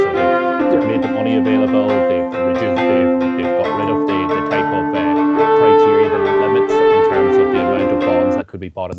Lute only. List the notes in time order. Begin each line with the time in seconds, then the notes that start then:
Already playing: C3 G3
0.15 F3 C4
0.59 F3 C4
0.81 F3 C4
1.02 F3 C4
1.45 F3 C4
1.67 F3 C4
1.88 F3 C4
2.32 F3 C4
2.55 F3 C4
2.76 F3 C4
3.21 F3 C4
3.43 F3 C4
3.64 D3 A3
4.08 D3 A3
4.29 D3 A3
4.51 D3 A3
4.95 D3 A3
5.16 D3 A3
5.39 D3 A3
5.81 D3 A3
6.03 D3 A3
6.25 D3 A3
6.69 D3 A3
6.91 D3 A3
7.13 F3 C4
7.56 F3 C4
7.79 F3 C4
8.01 F3 C4